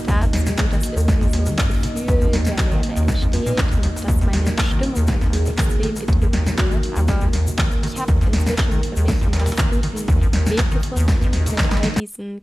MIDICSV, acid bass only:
0, 0, Header, 1, 2, 480
1, 0, Start_track
1, 0, Key_signature, -6, "minor"
1, 0, Tempo, 500000
1, 79, Time_signature, 4, 2, 24, 8
1, 11520, End_track
2, 0, Start_track
2, 0, Title_t, "Acid bass"
2, 0, Program_c, 0, 38
2, 78, Note_on_c, 0, 39, 103
2, 183, Note_off_c, 0, 39, 0
2, 204, Note_on_c, 0, 41, 104
2, 267, Note_off_c, 0, 41, 0
2, 319, Note_on_c, 0, 39, 80
2, 445, Note_on_c, 0, 51, 78
2, 460, Note_off_c, 0, 39, 0
2, 483, Note_off_c, 0, 51, 0
2, 686, Note_on_c, 0, 51, 78
2, 779, Note_off_c, 0, 51, 0
2, 925, Note_on_c, 0, 39, 100
2, 1039, Note_on_c, 0, 42, 82
2, 1054, Note_off_c, 0, 39, 0
2, 1109, Note_off_c, 0, 42, 0
2, 1164, Note_on_c, 0, 41, 102
2, 1227, Note_off_c, 0, 41, 0
2, 1279, Note_on_c, 0, 39, 75
2, 1405, Note_on_c, 0, 51, 83
2, 1419, Note_off_c, 0, 39, 0
2, 1520, Note_on_c, 0, 42, 86
2, 1534, Note_off_c, 0, 51, 0
2, 1759, Note_on_c, 0, 51, 74
2, 1774, Note_off_c, 0, 42, 0
2, 1801, Note_off_c, 0, 51, 0
2, 1999, Note_on_c, 0, 39, 104
2, 2104, Note_off_c, 0, 39, 0
2, 2126, Note_on_c, 0, 41, 99
2, 2188, Note_off_c, 0, 41, 0
2, 2239, Note_on_c, 0, 39, 83
2, 2366, Note_on_c, 0, 51, 74
2, 2381, Note_off_c, 0, 39, 0
2, 2403, Note_off_c, 0, 51, 0
2, 2606, Note_on_c, 0, 51, 77
2, 2699, Note_off_c, 0, 51, 0
2, 2846, Note_on_c, 0, 39, 98
2, 2958, Note_on_c, 0, 42, 83
2, 2973, Note_off_c, 0, 39, 0
2, 3028, Note_off_c, 0, 42, 0
2, 3087, Note_on_c, 0, 41, 103
2, 3149, Note_off_c, 0, 41, 0
2, 3199, Note_on_c, 0, 41, 70
2, 3269, Note_off_c, 0, 41, 0
2, 3325, Note_on_c, 0, 46, 109
2, 3388, Note_off_c, 0, 46, 0
2, 3439, Note_on_c, 0, 42, 104
2, 3509, Note_off_c, 0, 42, 0
2, 3565, Note_on_c, 0, 39, 102
2, 3628, Note_off_c, 0, 39, 0
2, 3678, Note_on_c, 0, 39, 95
2, 3720, Note_off_c, 0, 39, 0
2, 3919, Note_on_c, 0, 39, 109
2, 4024, Note_off_c, 0, 39, 0
2, 4046, Note_on_c, 0, 41, 101
2, 4108, Note_off_c, 0, 41, 0
2, 4159, Note_on_c, 0, 39, 78
2, 4285, Note_on_c, 0, 51, 81
2, 4299, Note_off_c, 0, 39, 0
2, 4323, Note_off_c, 0, 51, 0
2, 4525, Note_on_c, 0, 51, 79
2, 4619, Note_off_c, 0, 51, 0
2, 4766, Note_on_c, 0, 39, 97
2, 4880, Note_on_c, 0, 42, 82
2, 4895, Note_off_c, 0, 39, 0
2, 4949, Note_off_c, 0, 42, 0
2, 5006, Note_on_c, 0, 41, 99
2, 5068, Note_off_c, 0, 41, 0
2, 5120, Note_on_c, 0, 39, 70
2, 5247, Note_on_c, 0, 51, 79
2, 5261, Note_off_c, 0, 39, 0
2, 5284, Note_off_c, 0, 51, 0
2, 5360, Note_on_c, 0, 51, 81
2, 5464, Note_off_c, 0, 51, 0
2, 5600, Note_on_c, 0, 51, 79
2, 5641, Note_off_c, 0, 51, 0
2, 5840, Note_on_c, 0, 39, 110
2, 5944, Note_off_c, 0, 39, 0
2, 5966, Note_on_c, 0, 41, 106
2, 6028, Note_off_c, 0, 41, 0
2, 6080, Note_on_c, 0, 39, 78
2, 6206, Note_on_c, 0, 51, 76
2, 6220, Note_off_c, 0, 39, 0
2, 6243, Note_off_c, 0, 51, 0
2, 6446, Note_on_c, 0, 51, 75
2, 6539, Note_off_c, 0, 51, 0
2, 6687, Note_on_c, 0, 39, 100
2, 6801, Note_on_c, 0, 42, 83
2, 6815, Note_off_c, 0, 39, 0
2, 6869, Note_off_c, 0, 42, 0
2, 6926, Note_on_c, 0, 41, 97
2, 6988, Note_off_c, 0, 41, 0
2, 7040, Note_on_c, 0, 39, 73
2, 7165, Note_on_c, 0, 51, 83
2, 7180, Note_off_c, 0, 39, 0
2, 7203, Note_off_c, 0, 51, 0
2, 7279, Note_on_c, 0, 51, 88
2, 7384, Note_off_c, 0, 51, 0
2, 7519, Note_on_c, 0, 51, 79
2, 7561, Note_off_c, 0, 51, 0
2, 7759, Note_on_c, 0, 39, 106
2, 7864, Note_off_c, 0, 39, 0
2, 7885, Note_on_c, 0, 41, 107
2, 7948, Note_off_c, 0, 41, 0
2, 8001, Note_on_c, 0, 39, 82
2, 8127, Note_on_c, 0, 51, 78
2, 8141, Note_off_c, 0, 39, 0
2, 8164, Note_off_c, 0, 51, 0
2, 8368, Note_on_c, 0, 51, 80
2, 8460, Note_off_c, 0, 51, 0
2, 8607, Note_on_c, 0, 39, 95
2, 8719, Note_on_c, 0, 42, 81
2, 8733, Note_off_c, 0, 39, 0
2, 8789, Note_off_c, 0, 42, 0
2, 8846, Note_on_c, 0, 41, 100
2, 8908, Note_off_c, 0, 41, 0
2, 8959, Note_on_c, 0, 39, 77
2, 9085, Note_on_c, 0, 51, 83
2, 9099, Note_off_c, 0, 39, 0
2, 9122, Note_off_c, 0, 51, 0
2, 9197, Note_on_c, 0, 51, 86
2, 9303, Note_off_c, 0, 51, 0
2, 9439, Note_on_c, 0, 51, 76
2, 9481, Note_off_c, 0, 51, 0
2, 9678, Note_on_c, 0, 39, 107
2, 9783, Note_off_c, 0, 39, 0
2, 9804, Note_on_c, 0, 41, 99
2, 9867, Note_off_c, 0, 41, 0
2, 9917, Note_on_c, 0, 39, 83
2, 10045, Note_on_c, 0, 51, 74
2, 10059, Note_off_c, 0, 39, 0
2, 10083, Note_off_c, 0, 51, 0
2, 10285, Note_on_c, 0, 51, 77
2, 10379, Note_off_c, 0, 51, 0
2, 10524, Note_on_c, 0, 39, 98
2, 10637, Note_on_c, 0, 42, 84
2, 10652, Note_off_c, 0, 39, 0
2, 10708, Note_off_c, 0, 42, 0
2, 10765, Note_on_c, 0, 41, 101
2, 10828, Note_off_c, 0, 41, 0
2, 10878, Note_on_c, 0, 39, 72
2, 11003, Note_on_c, 0, 51, 81
2, 11018, Note_off_c, 0, 39, 0
2, 11042, Note_off_c, 0, 51, 0
2, 11118, Note_on_c, 0, 51, 88
2, 11223, Note_off_c, 0, 51, 0
2, 11358, Note_on_c, 0, 51, 78
2, 11400, Note_off_c, 0, 51, 0
2, 11520, End_track
0, 0, End_of_file